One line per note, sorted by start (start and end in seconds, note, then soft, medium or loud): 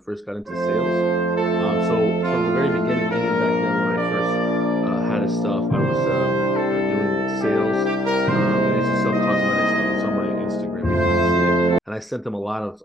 0.48 3.06 F2 medium
0.48 1.33 F3 soft
0.48 1.33 A3 medium
0.48 1.33 C4 medium
0.48 1.32 F4 medium
0.48 1.32 C5 medium
1.36 2.19 F3 soft
1.36 2.19 A3 medium
1.36 2.19 C4 medium
1.36 2.19 F4 soft
1.36 2.19 A4 medium
2.22 3.06 F3 soft
2.22 3.07 A3 soft
2.22 3.06 C4 medium
2.22 2.63 F4 medium
2.22 2.63 F4 soft
2.66 3.10 E4 medium
2.66 2.76 F4 medium
2.88 3.08 A4 medium
3.10 5.68 A#1 medium
3.10 3.94 F3 medium
3.10 3.94 A#3 medium
3.10 3.98 A#3 medium
3.10 3.97 D4 medium
3.10 3.94 A#4 medium
3.97 5.68 F3 medium
3.97 5.67 A#3 medium
3.97 5.68 A#3 medium
3.97 5.68 D4 medium
3.97 5.24 D5 medium
5.70 10.66 C2 medium
5.70 7.38 C3 medium
5.70 6.96 C3 medium
5.70 7.38 G3 medium
5.70 7.26 D4 medium
5.70 7.26 G4 medium
5.70 6.52 C5 medium
6.56 7.42 A4 medium
7.41 8.24 C3 medium
7.41 8.24 G3 medium
7.41 8.25 D4 medium
7.41 7.83 G4 medium
7.41 8.25 G4 medium
7.84 7.94 G4 medium
8.06 8.26 A#4 medium
8.27 8.98 C3 medium
8.27 9.52 C3 medium
8.27 8.98 G#3 medium
8.27 9.13 A#3 medium
8.27 9.09 D#4 medium
8.27 9.13 C5 medium
9.13 10.81 C3 medium
9.13 10.80 G#3 medium
9.13 10.80 A#3 medium
9.13 10.80 D#4 medium
9.13 10.37 D#5 medium
10.83 11.79 F2 medium
10.83 11.65 C3 medium
10.83 11.65 A3 medium
10.83 11.65 C4 medium
10.83 11.64 F4 medium
10.83 11.64 C5 medium
11.68 11.79 C3 medium
11.68 11.79 A3 medium
11.68 11.79 C4 medium
11.68 11.79 F4 medium
11.68 11.79 A4 medium